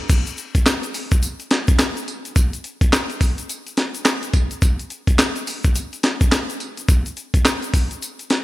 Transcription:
0.09 kick, closed hi-hat, crash, tambourine, shaker
0.27 closed hi-hat, shaker
0.38 closed hi-hat, shaker
0.55 kick, closed hi-hat, shaker
0.66 snare, clap, closed hi-hat, tambourine, shaker
0.83 closed hi-hat, shaker
0.94 open hi-hat, tambourine, shaker
1.11 kick, closed hi-hat, shaker
1.23 closed hi-hat, tambourine, shaker
1.40 closed hi-hat, shaker
1.51 snare, closed hi-hat, tambourine
1.68 kick, closed hi-hat, shaker
1.79 snare, clap, closed hi-hat, tambourine, shaker
1.97 closed hi-hat, shaker
2.08 closed hi-hat, tambourine
2.25 closed hi-hat, shaker
2.36 kick, closed hi-hat, tambourine, shaker
2.53 closed hi-hat, shaker
2.64 closed hi-hat, shaker
2.81 kick, closed hi-hat, shaker
2.93 snare, clap, closed hi-hat, tambourine, shaker
3.10 closed hi-hat, shaker
3.21 kick, open hi-hat, tambourine, shaker
3.38 closed hi-hat, shaker
3.49 closed hi-hat, tambourine, shaker
3.67 closed hi-hat, shaker
3.77 snare, closed hi-hat, tambourine
3.95 closed hi-hat, shaker
4.05 snare, clap, closed hi-hat, tambourine, shaker
4.23 closed hi-hat, shaker
4.33 kick, closed hi-hat, tambourine
4.51 closed hi-hat, shaker
4.62 kick, closed hi-hat, tambourine, shaker
4.79 closed hi-hat, shaker
4.90 closed hi-hat, shaker
5.07 kick, closed hi-hat, shaker
5.19 snare, clap, closed hi-hat, tambourine, shaker
5.36 closed hi-hat, shaker
5.47 open hi-hat, tambourine, shaker
5.64 kick, closed hi-hat, shaker
5.75 closed hi-hat, tambourine, shaker
5.93 closed hi-hat, shaker
6.03 snare, closed hi-hat, tambourine
6.21 kick, closed hi-hat, shaker
6.32 snare, clap, closed hi-hat, tambourine, shaker
6.50 closed hi-hat, shaker
6.60 closed hi-hat, tambourine
6.77 closed hi-hat, shaker
6.88 kick, closed hi-hat, tambourine, shaker
7.06 closed hi-hat, shaker
7.17 closed hi-hat, shaker
7.34 kick, closed hi-hat, shaker
7.45 snare, clap, closed hi-hat, tambourine, shaker
7.62 closed hi-hat, shaker
7.74 kick, open hi-hat, tambourine, shaker
7.91 closed hi-hat, shaker
8.02 closed hi-hat, tambourine, shaker
8.19 closed hi-hat, shaker
8.30 snare, closed hi-hat, tambourine

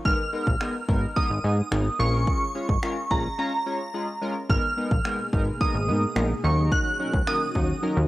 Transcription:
0.05 G#1 G#3 B3 D#4 A#4 F6, kick
0.33 G#3 B3 D#4 A#4
0.47 A#1, kick
0.60 G#3 B3 D#4 A#4, finger snap
0.88 G#1 G#3 B3 D#4 A#4, kick
1.16 G#3 B3 D#4 A#4 D#6, kick
1.30 G#1
1.44 G#2 G#3 B3 D#4 G#4
1.71 G#1 G#3 B3 D#4 A#4, finger snap
1.99 A#1 G#3 C#4 F4 A#4 C#6
2.27 kick
2.55 G#3 C#4 F4 C#5
2.69 G#1, kick
2.83 G#3 C#4 F4 A#4, finger snap
3.10 A#1 G#3 C#4 F4 G#4 A#5, kick
3.38 G#3 C#4 F4 C#5 A#5
3.66 G#3 C#4 F4 C#5
3.94 G#3 C#4 F4 G#4
4.21 G#3 C#4 F4 A#4
4.49 G#1 B2 G#3 A#3 B3 D#4 G#4 A#4 F6, kick
4.77 G#3 B3 D#4 A#4
4.91 A#1, kick
5.05 G#3 B3 D#4 A#4, finger snap
5.33 G#1 G#3 B3 D#4 A#4, kick
5.60 G#3 B3 D#4 A#4 D#6, kick
5.74 G#1
5.88 G#2 G#3 B3 D#4 A#4
6.16 A#1 G#3 B3 D#4 A#4, finger snap
6.44 D#2 D#3 F#3 C#4 D#4 F#4 A#4 C#6
6.72 F#6, kick
6.99 F#3 C#4 D#4 A#4
7.13 C#2, kick
7.27 F#3 C#4 D#4 A#4 D#6, finger snap
7.55 D#2 F#3 C#4 D#4 F#4, kick
7.82 F#3 C#4 D#4 A#4
7.97 D#2

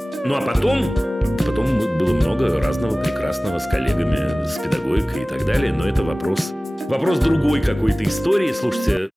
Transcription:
Already playing: G3 C4 F4 A#4 D5
0.00 shaker
0.12 D#4, closed hi-hat, shaker
0.16 C5
0.41 D#4, shaker
0.55 G1 G3 C4 F4 A#4, kick, closed hi-hat, shaker
0.83 C4, shaker
0.95 G3 C4 F4 A#4, muted fingered electric bass stroke, muted clean electric guitar stroke, kick, closed hi-hat, shaker
1.04 C5
1.21 G#1 A#3, kick, shaker
1.39 A#1 D4 C5, finger snap, snare, closed hi-hat, shaker
1.66 snare, shaker
1.80 muted clean electric guitar stroke, closed hi-hat, shaker
2.06 G1 A#3, closed hi-hat, shaker
2.20 C2 G3 C4 F4 A#4 D5, kick, closed hi-hat, shaker
2.48 shaker
2.63 C4, kick, closed hi-hat, shaker
2.89 G3 C4 F4 B4 D#5, shaker
2.97 C5
3.04 finger snap, muted clean electric guitar stroke, snare, closed hi-hat, shaker
3.32 shaker
3.45 D#4 F5, closed hi-hat, shaker
3.72 G3 C4 F4 G4, kick, shaker
3.86 G#1 G3 C4 F4 A#4 D#5, kick, closed hi-hat, shaker
4.12 D#2 D#4, kick
4.16 shaker
4.29 muted clean electric guitar stroke, closed hi-hat
4.56 F4 A#4, shaker
4.71 finger snap, muted fingered electric bass stroke, snare, closed hi-hat, shaker
4.97 A#1, kick, shaker
5.13 D#4 C5, closed hi-hat, shaker
5.39 G1, closed hi-hat, shaker
5.54 C2 G3 C4 F4 G4 A#4, kick, closed hi-hat, shaker
5.82 shaker
5.95 C4, kick, closed hi-hat, shaker
6.22 G3 C4 F4 G4, shaker
6.36 finger snap, muted clean electric guitar stroke, snare, closed hi-hat, shaker
6.65 shaker
6.78 D#4, closed hi-hat, shaker
7.05 G3 C4 F4 A#4, shaker
7.21 G1 G3 C4 F4 A#4, kick, closed hi-hat, shaker
7.48 D4, shaker
7.63 G1, muted clean electric guitar stroke, kick, closed hi-hat
7.88 F4, kick, closed hi-hat, shaker
8.05 D4 C5, finger snap, snare, closed hi-hat, shaker
8.31 shaker
8.46 muted clean electric guitar stroke, open hi-hat, shaker
8.73 A#3, closed hi-hat, shaker
8.88 C2 G3 C4 F4 A#4 D5, kick, closed hi-hat, shaker

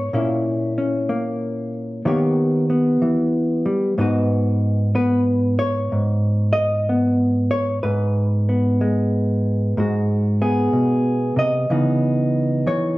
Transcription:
Already playing: G#2 A#4 C#5
0.13 A#2 A#3 C#4 E4
0.78 C#4
1.09 A#3
2.05 D#3 A#3 B3 G4 C#5
2.70 B3
3.02 E3
3.66 G3
3.98 G#2 B3 D#4 F#4 B4
4.95 B3 B4
5.59 C#5
5.92 G#2
6.53 D#5
6.89 B3
7.51 C#5
7.83 G#2 B4
8.49 B3
8.81 G#3
9.77 G#2 G#3 F#4
10.42 B3 G#4
10.73 B2
11.36 C3 D#5
11.70 C#3 E3 B3 D#4
12.67 E3 C#5

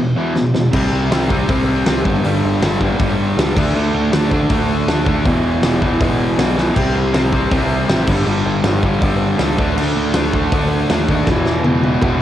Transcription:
0.00 E2 B2
0.17 E2 B2 E3
0.36 E2 B2, snare
0.55 E2 B2, snare
0.73 C2 C3 G3 C4, kick, crash
0.92 C2
1.11 C2 C3 G3 C4, snare, open hi-hat
1.29 C3 G3 C4, kick
1.48 C2 C3 G3 C4, kick, open hi-hat
1.86 C2 C3 G3 C4, snare, open hi-hat
2.05 G1 G2 D3 G3, kick
2.24 G1 G2 D3 G3, open hi-hat
2.44 G1
2.62 G1 G2 D3 G3, snare, open hi-hat
2.81 G2 D3 G3, kick
3.00 G1 G2 D3 G3, kick, open hi-hat
3.36 C#2 G2 D3 G3, snare, open hi-hat
3.56 D2 D3 A3 D4, kick, crash
3.74 D2 D3 A3 D4
3.94 D2
4.11 D2 D3 A3 D4, snare, open hi-hat
4.31 D3 A3 D4, kick
4.49 D2 D3 A3 D4, kick, open hi-hat
4.87 D2 D3 A3 D4, snare, open hi-hat
5.06 D3 A3 D4, kick
5.25 E1 E2 B2 E3, kick, open hi-hat
5.43 E1
5.62 E1 E2 B2 E3, snare, open hi-hat
5.81 E2 B2 E3, kick
6.01 E1 E2 B2 E3, kick, open hi-hat
6.37 B1 E2 B2 E3, snare, open hi-hat
6.58 E2 B2 E3, snare
6.76 C2 C3 G3 C4, kick, crash
6.95 C2
7.13 C2 C3 G3 C4, snare, open hi-hat
7.33 C3 G3 C4, kick
7.51 C2 C3 G3 C4, kick, open hi-hat
7.89 A1 C3 G3 C4, snare, open hi-hat
8.07 G1 G2 D3 G3, kick, crash
8.27 G1 G2 D3 G3
8.45 G1
8.63 G1 G2 D3 G3, snare, open hi-hat
8.83 G2 D3 G3, kick
9.02 G1 G2 D3 G3, kick, open hi-hat
9.39 C#2 G2 D3 G3, snare, open hi-hat
9.58 D2 D3 A3 D4, kick
9.76 D2 D3 A3 D4, crash
9.96 D2
10.14 D2 D3 A3 D4, snare, open hi-hat
10.33 D3 A3 D4, kick
10.52 D2 D3 A3 D4, kick, open hi-hat
10.89 D#2 D3 A3 D4, snare, open hi-hat
11.09 D3 A3 D4, kick
11.26 E1 E2 B2, kick, snare
11.31 E3
11.45 E1, snare
11.64 E1 E2 B2 E3, high tom
11.83 E2 B2 E3, high tom
12.01 E1 E2 B2 E3, kick, mid tom

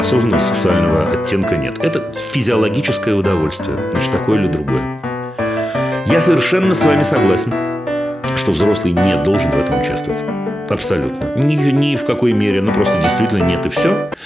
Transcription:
Already playing: G2 A3 G5
0.15 A2
0.33 B2 G3 E5
0.51 A2
0.69 G2 D5
0.88 F#2
1.06 B2 B4
1.25 C5
1.43 A2 E5
1.80 D5
2.16 C5
2.51 G2 B4
2.88 D5
3.24 F#2 C5
3.59 G2
3.77 A2 B4
3.95 C3 C5
4.13 B2
4.31 D3
4.68 C3
5.03 B2
5.39 A2 D5
5.57 E5
5.75 C3 D5
5.92 C5
6.10 B2 D5
6.63 A2
6.81 G2 E4 G5
6.98 D4
7.16 A2 F#4
7.51 B2 E4
7.87 D4
8.24 C3 C4
8.60 A2 E4
8.97 B2 D4 F#5
9.34 C3 E5
9.53 C4 D5
9.72 D3 B3 F#5
10.09 A3
10.28 G3
10.46 A3
10.83 B3
11.02 C4
11.21 D4
11.40 E4
11.58 F#4
11.76 E4
11.95 D4
12.31 C4
12.50 B3
12.68 B2 G3
12.86 D5
13.04 B2 F#5
13.40 C3 A3 E5
13.76 D3 B3 D5

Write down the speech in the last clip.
осознанного сексуального оттенка нет. Это физиологическое удовольствие. Значит, такое или другое. Я совершенно с вами согласен, что взрослый не должен в этом участвовать. Абсолютно. Ни, ни в какой мере, ну просто действительно нет и все.